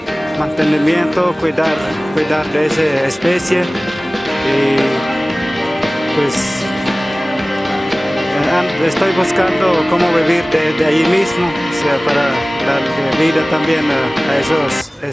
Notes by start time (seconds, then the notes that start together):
0.06 D#2 D#3 G3 A#3 D#4 G4, kick, closed hi-hat
0.33 D#3 A#3 D#4 G4, kick, closed hi-hat
0.37 G3
0.57 A#1 D#3 G3 A#3 D#4 G4, closed hi-hat
0.62 D#3 G3, snare
0.83 A#3 D#4 G4, closed hi-hat
0.89 D#3 G3 A#3
1.10 D#2 G3 A#3 D#4 G4, kick, closed hi-hat
1.15 D#3 G3
1.39 D#3 G3, closed hi-hat
1.63 D#3 G3 A#3 D#4 G4, snare, closed hi-hat
1.89 G2 D3 F3 A#3 D4 G4, closed hi-hat
1.94 F3
2.17 G2 D3 F3 A#3 D4 G4, kick, closed hi-hat
2.43 G2 D3 F3 A#3 D4 G4, kick, closed hi-hat
2.68 G2 D3 F3 A#3 D4 G4, snare, closed hi-hat
2.94 G2 D3 F3 A#3 D4 G4, closed hi-hat
3.11 snare
3.20 F2 F3 G3 C4 F4 G4, kick, snare
3.36 high tom
3.48 F3 G3 C4, mid tom
3.62 snare
3.73 F3 G3 C4 F4 G4, snare
3.87 snare
3.99 F3 G3 G4, floor tom
4.03 C4 F4
4.14 snare
4.25 D#2 D#3 G3 A#3 C4 D#4 G4 A#4, kick, crash, tambourine
4.40 tambourine
4.52 A#1 A#3, kick, tambourine, crash
4.67 tambourine
4.77 D#3 G3 C4 G4 A#4, snare, tambourine, crash
4.92 tambourine
5.03 C4, crash
5.29 A#1 G3 A#3 C4 G4, kick, crash
5.33 A#4
5.55 D#3 C4 G4 A#4, kick, tambourine, crash
5.82 D#3 G3 A#3 C4 G4 A#4, snare, tambourine, crash
5.95 tambourine
6.08 C4 G4 A#4, tambourine, crash
6.21 tambourine
6.33 C2 C3 D#3 G3 C4 D4 G4, kick, tambourine, crash
6.48 tambourine
6.60 G2 G3, kick, tambourine, crash
6.72 snare, tambourine
6.86 C3 D#3 G3 C4 D4 G4, snare, tambourine, crash
6.99 tambourine
7.12 D4, crash
7.37 G2 G3 C4 D4 G4, kick, crash
7.64 D#3 G3 C4 D4 G4, kick, tambourine, crash
7.90 C3 D#3 G3 C4 D4 G4, snare, tambourine, crash
8.04 tambourine
8.16 G3 C4 D4 G4, tambourine, crash
8.30 tambourine
8.42 C2 C3 F3 C4 D#4 F4 A4, kick, tambourine, crash
8.56 tambourine
8.68 C2 A3, kick, tambourine, crash
8.83 tambourine
8.95 C3 F3 D#4 F4 A4, snare, tambourine, crash
9.09 tambourine
9.21 D#4, crash
9.46 C2 F3 A3 D#4 F4 A4, kick, crash
9.73 D#3 D#4 F4 A4, kick, tambourine, crash
9.98 C3 F3 A3 D#4 F4 A4, snare, tambourine, crash
10.13 tambourine
10.24 D#4 F4 A4, tambourine, crash
10.40 tambourine
10.51 A#1 A#2 D3 F3 A#3 D4 F4 A#4, kick, crash
10.66 tambourine
10.78 F2 A#3, kick, tambourine, crash
10.92 tambourine
11.03 A#2 D3 F3 A#3 D4 F4 A#4, snare, tambourine, crash
11.17 tambourine
11.29 D4, tambourine, crash
11.43 tambourine
11.55 F2 F3 A#3 D4 A#4, kick, crash
11.81 D3 F3 A#3 D4 A#4, kick, tambourine, crash
11.97 tambourine
12.06 A#2 D3 F3 A#3 A#4, snare, tambourine, crash
12.10 A#3 D4
12.22 tambourine
12.33 F3 A#3 D4 F4 A#4, tambourine, crash
12.48 tambourine
12.58 D#2 D#3 G3 C4 D#4 G4 A#4, kick, tambourine, crash
12.73 tambourine
12.85 A#1 A#3, kick, tambourine, crash
12.99 tambourine
13.12 D#3 G3 C4 G4 A#4, snare, tambourine, crash
13.25 tambourine
13.38 C4, crash
13.63 A#1 G3 A#3 C4 G4 A#4, kick, crash
13.90 D#3 C4 G4 A#4, kick, tambourine, crash
14.16 D#3 G3 A#3 C4 G4 A#4, snare, tambourine, crash
14.31 tambourine
14.42 C4 G4 A#4, tambourine, crash
14.67 C2 C3 D#3 G3 C4 D4 G4 C5, kick, tambourine, crash